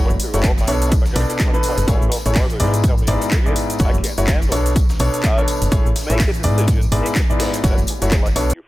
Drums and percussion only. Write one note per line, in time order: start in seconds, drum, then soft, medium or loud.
0.10 cabasa soft
0.20 open hi-hat loud
0.20 tambourine medium
0.34 closed hi-hat soft
0.34 tambourine soft
0.34 cabasa medium
0.43 kick loud
0.43 snare loud
0.43 clap loud
0.43 closed hi-hat medium
0.43 tambourine medium
0.43 cabasa medium
0.58 snare medium
0.58 tambourine soft
0.58 cabasa soft
0.67 open hi-hat loud
0.67 tambourine medium
0.82 closed hi-hat medium
0.82 tambourine soft
0.82 cabasa medium
0.92 kick loud
0.92 closed hi-hat medium
0.92 tambourine medium
0.92 cabasa medium
1.06 snare medium
1.06 tambourine soft
1.06 cabasa soft
1.16 open hi-hat loud
1.16 tambourine medium
1.29 closed hi-hat medium
1.29 tambourine soft
1.29 cabasa medium
1.39 kick loud
1.39 snare loud
1.39 clap loud
1.39 closed hi-hat medium
1.39 tambourine medium
1.39 cabasa medium
1.54 cabasa soft
1.63 open hi-hat loud
1.63 tambourine loud
1.63 tambourine medium
1.77 closed hi-hat soft
1.77 closed hi-hat medium
1.77 tambourine soft
1.77 cabasa medium
1.88 kick loud
1.88 closed hi-hat medium
1.88 tambourine medium
1.88 cabasa medium
2.02 cabasa soft
2.12 snare medium
2.12 open hi-hat loud
2.12 tambourine loud
2.12 tambourine medium
2.26 closed hi-hat soft
2.26 tambourine soft
2.26 cabasa medium
2.35 kick loud
2.35 snare loud
2.35 clap loud
2.35 closed hi-hat medium
2.35 open hi-hat medium
2.35 tambourine medium
2.35 cabasa medium
2.50 closed hi-hat soft
2.50 tambourine soft
2.50 cabasa soft
2.60 open hi-hat loud
2.60 tambourine medium
2.60 tambourine loud
2.73 closed hi-hat medium
2.73 tambourine soft
2.73 cabasa medium
2.83 kick loud
2.83 closed hi-hat medium
2.83 tambourine soft
2.83 tambourine medium
2.83 cabasa medium
2.98 tambourine soft
2.98 cabasa soft
3.07 open hi-hat loud
3.07 tambourine loud
3.07 tambourine medium
3.21 closed hi-hat medium
3.21 tambourine soft
3.21 cabasa medium
3.31 kick loud
3.31 snare loud
3.31 clap loud
3.31 closed hi-hat medium
3.31 tambourine medium
3.31 cabasa medium
3.46 cabasa soft
3.56 open hi-hat loud
3.56 tambourine medium
3.70 closed hi-hat medium
3.70 tambourine soft
3.70 cabasa medium
3.79 kick loud
3.79 closed hi-hat medium
3.79 tambourine medium
3.79 cabasa medium
3.94 cabasa soft
4.04 open hi-hat loud
4.04 tambourine medium
4.18 closed hi-hat medium
4.18 tambourine soft
4.18 cabasa medium
4.27 kick loud
4.27 snare loud
4.27 clap loud
4.27 closed hi-hat medium
4.27 tambourine medium
4.27 cabasa medium
4.42 snare soft
4.42 tambourine soft
4.42 cabasa soft
4.52 open hi-hat loud
4.52 tambourine medium
4.52 tambourine loud
4.66 closed hi-hat medium
4.66 tambourine soft
4.66 cabasa medium
4.76 kick loud
4.76 closed hi-hat medium
4.76 tambourine medium
4.76 tambourine soft
4.76 cabasa medium
4.89 snare medium
4.89 tambourine soft
4.89 cabasa soft
4.99 open hi-hat loud
4.99 tambourine medium
5.14 closed hi-hat medium
5.14 tambourine soft
5.14 cabasa medium
5.23 kick loud
5.23 snare loud
5.23 clap loud
5.23 closed hi-hat medium
5.23 tambourine soft
5.23 tambourine medium
5.23 cabasa medium
5.38 cabasa soft
5.48 open hi-hat loud
5.48 tambourine medium
5.62 closed hi-hat medium
5.62 closed hi-hat soft
5.62 tambourine soft
5.62 cabasa medium
5.72 kick loud
5.72 closed hi-hat medium
5.72 tambourine medium
5.72 tambourine soft
5.72 cabasa medium
5.86 cabasa soft
5.96 snare medium
5.96 open hi-hat loud
5.96 tambourine medium
6.10 closed hi-hat medium
6.10 tambourine soft
6.10 cabasa medium
6.19 kick loud
6.19 snare loud
6.19 clap loud
6.19 closed hi-hat medium
6.19 open hi-hat medium
6.19 tambourine medium
6.19 cabasa medium
6.34 closed hi-hat soft
6.34 tambourine soft
6.34 cabasa soft
6.43 open hi-hat loud
6.43 tambourine medium
6.58 closed hi-hat medium
6.58 tambourine soft
6.58 cabasa medium
6.67 kick loud
6.67 closed hi-hat medium
6.67 tambourine medium
6.67 cabasa medium
6.81 tambourine soft
6.81 cabasa soft
6.92 open hi-hat loud
6.92 tambourine medium
7.06 closed hi-hat medium
7.06 tambourine soft
7.06 cabasa medium
7.15 kick loud
7.15 snare loud
7.15 clap loud
7.15 closed hi-hat medium
7.15 tambourine soft
7.15 tambourine medium
7.15 cabasa medium
7.30 cabasa soft
7.40 snare loud
7.40 open hi-hat medium
7.40 open hi-hat loud
7.40 tambourine medium
7.54 closed hi-hat soft
7.54 closed hi-hat medium
7.54 tambourine soft
7.54 cabasa medium
7.64 kick loud
7.64 closed hi-hat medium
7.64 tambourine medium
7.64 cabasa medium
7.78 tambourine soft
7.78 cabasa soft
7.87 open hi-hat loud
7.87 tambourine medium
8.02 closed hi-hat medium
8.02 tambourine soft
8.02 cabasa medium
8.11 kick loud
8.11 snare loud
8.11 clap loud
8.11 closed hi-hat medium
8.11 tambourine medium
8.11 tambourine soft
8.11 cabasa medium
8.26 snare medium
8.26 tambourine soft
8.26 cabasa soft
8.36 open hi-hat loud
8.36 tambourine medium
8.50 closed hi-hat medium
8.50 tambourine soft
8.50 cabasa medium